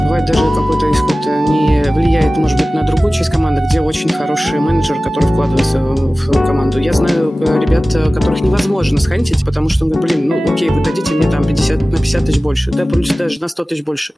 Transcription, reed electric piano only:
Already playing: D3 F#3 A3 C#4 E4
0.33 D3 G3 A3 B3
0.37 F#4
0.91 D3 G3 A3 B3
0.95 F#4
1.45 D3 G3 A3 B3
1.49 C#4
2.20 D3 G3 A3 B3
2.24 F#4
3.91 E3 F#3 A3 C#4
3.96 F#4
4.45 E3 F#3 A3 C#4
4.49 A4
5.19 E3 F#3 A3 C#4
5.23 F#4
5.56 D#3 G#3 A#3 C4
5.60 G4
6.31 D3 G3 A3 B3
6.36 F#4
6.91 D3 G3 A3 B3
6.95 C#4
7.45 D3 G3 A3 B3
7.49 E4
7.55 F#4
8.19 D3 G3 A3 B3
8.23 A4
9.91 E3 F#3 A3 C#4
9.96 F#4
10.45 E3 F#3 A3 C#4
10.49 E4
11.19 E3 F#3 A3 C#4
11.24 A4
11.57 D#3 G#3 A#3 C4
11.62 G4
12.71 D3 A3 C#4

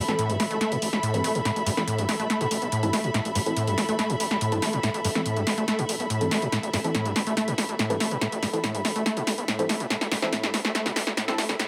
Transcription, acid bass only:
0.19 A2
0.29 G2
0.40 A3
0.51 A3
0.61 A3
0.72 A2
1.03 A2
1.14 G2
1.24 A3
1.35 A2
1.45 A2
1.66 G2
1.87 A2
1.98 G2
2.09 A3
2.20 A3
2.30 A3
2.41 A2
2.72 A2
2.83 G2
2.93 A3
3.04 A2
3.14 A2
3.35 G2
3.57 A2
3.67 G2
3.78 A3
3.89 A3
3.99 A3
4.10 A2
4.41 A2
4.52 G2
4.62 A3
4.73 A2
4.83 A2
5.05 G2
5.26 A2
5.37 G2
5.47 A3
5.58 A3
5.68 A3
5.79 A2
6.10 A2
6.21 G2
6.31 A3
6.42 A2
6.52 A2
6.74 G2
6.95 A2
7.06 G2
7.16 A3
7.27 A3
7.37 A3
7.48 A2
7.79 A2
7.90 G2
8.00 A3
8.11 A2
8.22 A2
8.43 G2
8.64 A2
8.75 G2
8.85 A3
8.96 A3
9.06 A3
9.17 A2
9.48 A2
9.59 G2
9.69 A3
9.80 A2
9.91 A2
10.12 G2
10.33 A2
10.44 G2
10.54 A3
10.65 A3
10.75 A3
10.86 A2
11.17 A2
11.28 G2
11.38 A3
11.49 A2
11.59 A2

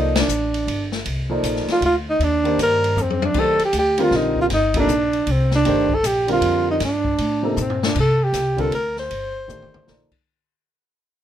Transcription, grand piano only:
Already playing: F3 A#3 D#4 A4 D5
1.30 F3 A#3 D#4 A4 D5
2.44 D#3 A#3 D4 G4 C5
3.34 D#3 A3 D4 G4 C5
3.98 D3 G3 C4 F4 A#4
4.75 C3 F3 A#3 D#4 A4
5.65 D#3 A3 D4 G4 C5
6.27 D3 G3 C4 F4 A#4
7.43 C3 F3 A#3 D#4 A4
8.56 D3 G3 C4 F4 A#4
9.48 D#3 A3 D4 G4 C5
9.86 F3 A#3 D#4 A4 D5

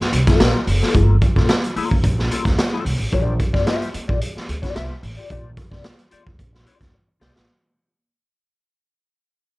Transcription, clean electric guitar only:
0.01 muted clean electric guitar stroke
0.27 A#3 F4 A4
0.40 A#3 F4 A#4
0.68 muted clean electric guitar stroke
0.82 A#3 F4 A4
0.94 A#3 F4 A4
1.22 muted clean electric guitar stroke
1.36 A#3 F4 A4
1.64 muted clean electric guitar stroke
1.76 A#3 F4 A4
1.91 muted clean electric guitar stroke
2.18 muted clean electric guitar stroke
2.31 A#3 F4 A4
2.46 muted clean electric guitar stroke
2.59 muted clean electric guitar stroke
2.72 A#3 F4 A4
2.85 muted clean electric guitar stroke
2.99 muted clean electric guitar stroke
3.12 F4 G4 D5
3.39 muted clean electric guitar stroke
3.53 F4 G4 D5
3.66 F4 G4 E5
3.93 muted clean electric guitar stroke
4.08 F4 G4 D5
4.36 muted clean electric guitar stroke
4.62 F4 G4 D5
4.75 F4 G4 E5
5.03 muted clean electric guitar stroke
5.17 F4 G4 D5
5.30 F4 G4 D5
5.57 muted clean electric guitar stroke
5.71 F4 G4 D5
5.98 muted clean electric guitar stroke
6.11 F4 G4 D5
6.26 muted clean electric guitar stroke
6.53 muted clean electric guitar stroke
6.66 F4 G4 D5
6.80 muted clean electric guitar stroke
6.93 muted clean electric guitar stroke
7.08 muted clean electric guitar stroke
7.20 F4 G4 D5
7.35 muted clean electric guitar stroke

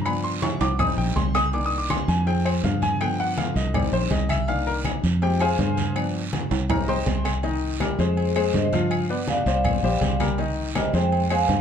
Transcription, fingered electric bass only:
Already playing: G2
0.61 C2
0.98 A#1
1.16 C2
2.08 F2
2.63 G2
3.56 C2
3.92 A#1
4.11 C2
5.03 F2
5.59 G2
6.51 C2
7.07 C2
7.99 F2
8.54 G2
9.46 C2
9.83 A#1
10.01 C2
10.93 F2
11.49 G2

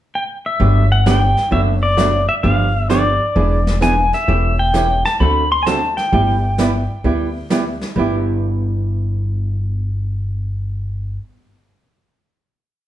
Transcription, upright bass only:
0.60 G1
1.52 F#1
2.44 G1
3.36 E1
4.28 E1
5.20 D2
6.13 G1
7.04 D2
7.96 G1

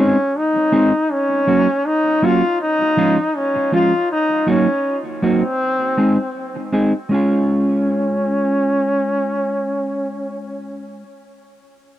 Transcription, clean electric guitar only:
Already playing: G#3 C4 D#4 G#4
0.56 muted clean electric guitar stroke
0.72 G#3 C4 D#4 G#4
1.47 F#3 A#3 C#4 F#4
2.22 F#3 A#3 C#4 F#4
2.81 muted clean electric guitar stroke
2.97 F3 G#3 C#4 F4
3.56 muted clean electric guitar stroke
3.72 F3 G#3 C#4 F4
4.47 F#3 A#3 D#4 F#4
5.22 F#3 A#3 D#4 F#4
5.97 G#3 C4 D#4 G#4
6.56 muted clean electric guitar stroke
6.72 G#3 C4 D#4 G#4
7.09 G#3 C#4 F4
7.14 G#4

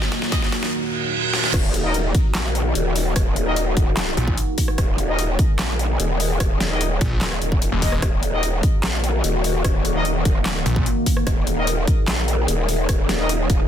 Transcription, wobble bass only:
1.54 D#1
2.35 A#1
2.75 D#1
3.16 D#1
3.77 D#1
4.78 D#1
5.59 A#1
6.00 D#1
6.40 D#1
7.21 D#1
7.42 D#1
8.02 D#1
8.84 A#1
9.24 D#1
9.65 D#1
10.25 D#1
11.27 D#1
12.08 A#1
12.48 D#1
12.89 D#1
13.50 D#1

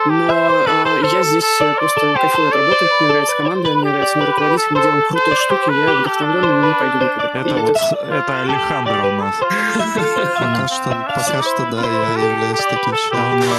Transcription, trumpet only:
Already playing: A4
0.10 G4
0.31 C5
0.67 A4
0.85 C5
1.03 A4
1.42 A4
1.79 D5
2.16 C5
2.52 D5
3.85 G4
4.40 G4
4.57 A4
4.76 A4
5.15 C5
5.51 G4
5.69 B4
6.06 G4
6.24 D4
8.11 F4
8.47 G4
8.85 G4
9.21 A4
9.43 F4
9.80 E4
9.99 F4
10.70 C4
11.07 D4
11.41 E4
11.77 F4
11.84 E4
12.16 G4
12.54 G4
12.92 A4
13.11 G4
13.47 E4

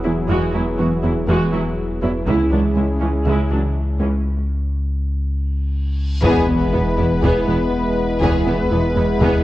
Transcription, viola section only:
0.03 F#3 E4
0.29 G#3 F#4
0.54 F#3 E4
0.78 G#3 F#4
1.03 F#3 E4
1.28 G#3 F#4
1.53 F#3 E4
2.02 F#3 E4
2.27 G#3 E4
2.52 F#3 D4
2.76 G#3 E4
3.00 E3 C#4
3.26 G#3 E4
3.50 F#3 D4
4.00 E3 C#4
6.24 B3
6.49 B3
6.73 B3
6.98 B3
7.23 B3
7.48 B3
8.22 B3
8.47 B3
8.72 B3
8.96 B3
9.21 B3

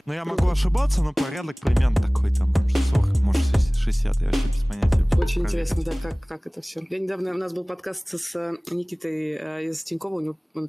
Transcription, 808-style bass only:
0.38 G1
1.67 G1
1.76 G1
1.96 C2
2.55 C2
2.95 G2
3.15 C2
3.34 D2
3.44 C2
3.54 D#1
4.83 D#1
4.92 D#1
5.12 F1
5.71 F1
6.11 F1

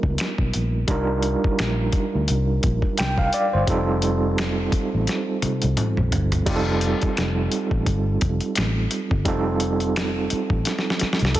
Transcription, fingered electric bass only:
0.04 C#2
0.39 B1
0.55 A#1
0.89 C2
1.45 muted fingered electric bass stroke
1.60 A#1
2.15 D2
2.30 C2
2.65 A#1
3.00 C2
3.54 G1
3.68 F1
4.73 muted fingered electric bass stroke
4.94 A1
5.44 muted fingered electric bass stroke
5.64 C2
5.99 A#1
6.14 G1
6.48 F1
7.04 muted fingered electric bass stroke
7.18 F1
7.72 A1
7.87 G1
8.23 F1
8.58 A1
9.12 G1
9.27 F1
10.32 muted fingered electric bass stroke
10.51 A1
11.02 muted fingered electric bass stroke
11.22 C2

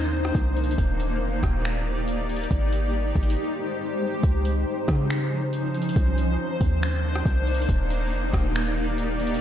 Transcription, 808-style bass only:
Already playing: D#2
0.35 C2
0.78 D#1
1.21 F1
1.43 D#1
2.51 G#1
3.16 G#1
4.24 C#2
4.88 C#3
5.96 C2
6.61 D#2
7.26 C2
7.69 D#1
8.12 F1
8.33 D#1

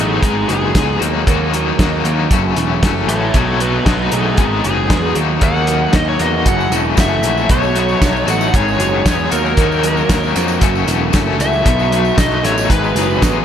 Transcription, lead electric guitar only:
Already playing: D#4 G#4
0.23 D#4 G#4
0.49 G#4
3.09 A4 C#5
3.35 A4 C#5
3.60 F#4 B4
3.85 F#4 B4
4.13 D#4 G#4
4.40 D#4 G#4
4.65 G#4
5.44 F#5
5.96 D#5
6.09 C#5
6.22 D#5
6.47 F#5
7.01 E5
7.51 C#5
8.30 F#5
8.56 C#5
9.09 C#5
9.32 A#4
11.41 E5
12.18 D#5
12.45 C#5
12.70 B4

